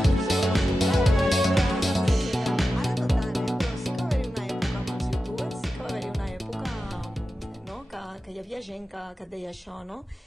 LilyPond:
<<
  \new Staff \with { instrumentName = "Analog polysynth" } { \time 4/4 \key b \minor \tempo 4 = 118 a'4 r8 b'8 cis''4. r8 | r1 | r1 | r1 |
r1 | }
  \new Staff \with { instrumentName = "String machine" } { \time 4/4 \key b \minor <cis' fis' a'>1 | r1 | r1 | r1 |
r1 | }
  \new Staff \with { instrumentName = "Tine electric piano" } { \time 4/4 \key b \minor <fis a cis' a'>16 r8 <fis a cis' a'>8 <fis a cis' b'>8. <fis a cis' a'>8 r16 <fis a cis' cis''>8 <fis a cis' a'>8. | <b, fis b d' a'>16 r8 <b, fis b d' a'>8 <b, fis b d' b'>8. <b, fis b d' a'>8 <b, fis b d' a'>16 r8 <b, fis b d' a'>16 <b, fis b d' cis''>16 r16 | <b, fis b d' a'>16 r8 <b, fis b d' a'>8 <b, fis b d' b'>8. <b, fis b d' a'>8 <b, fis b d' a'>16 r8 <b, fis b d' a'>16 <fis b d' cis''>16 r16 | <a, e a cis' a'>16 r8 <a, e a cis' a'>8 <a, e a cis' b'>8. <a, e a cis' a'>8 <a, e a cis' a'>16 r8 <a, e a cis' a'>16 <a, e a cis' cis''>16 r16 |
<a, e a cis' a'>16 r8 <a, e a cis' a'>8 <a, e a cis' b'>8. <a, e a cis' a'>8 <a, e a cis' a'>16 r8 <a, e a cis' a'>16 <a, e a cis' cis''>16 r16 | }
  \new Staff \with { instrumentName = "Picked electric bass" } { \clef bass \time 4/4 \key b \minor fis,,16 r16 fis,16 fis,16 fis,,16 r16 fis,16 fis,16 fis,,16 r16 fis,16 fis,16 fis,,16 r16 fis,16 fis,16 | b,,16 r16 b,16 b,16 b,,16 r16 b,16 b,16 b,,16 r16 b,16 b,16 b,,16 r16 b,16 b,16 | b,,16 r16 b,16 b,16 b,,16 r16 b,16 b,16 b,,16 r16 b,16 b,16 b,,16 r16 b,16 b,16 | a,,16 r16 a,16 a,16 a,,16 r16 a,16 a,16 a,,16 r16 a,16 a,16 a,,16 r16 a,16 a,16 |
a,,16 r16 a,16 a,16 r8 a,16 a,16 a,,16 r16 a,16 a,16 a,,16 r16 a,16 a,16 | }
  \new DrumStaff \with { instrumentName = "Drums" } \drummode { \time 4/4 <hh bd tamb>8 <hho tamb>16 <hh tamb>16 <hh bd sn tamb>16 hh16 <hho tamb>16 <hh bd tamb>16 <hh bd tamb>16 hh16 <hho tamb>16 <hh tamb>16 <hh bd sn tamb>16 hh16 <hho tamb>16 <hh tamb>16 | <cymc hh bd>16 hh16 hh16 hh16 <hh bd sn>8 hh16 hh16 <hh bd>16 hh16 hh16 hh16 <hh bd sn>8 hh16 hh16 | <hh bd>16 hh16 hh16 hh16 <hh bd sn>8 hh16 <hh bd>16 <hh bd>16 hh16 hh16 hh16 <hh bd sn>8 hh16 hh16 | <hh bd>16 hh16 hh16 hh16 <hh bd sn>8 hh16 hh16 <hh bd>16 hh16 hh16 hh16 <hh bd sn>8 hh16 hh16 |
<hh bd>16 hh16 hh16 hh16 <hh bd sn>8 hh16 <hh bd>16 <hh bd>16 hh16 hh16 hh16 <hh bd sn>8 hh16 hh16 | }
>>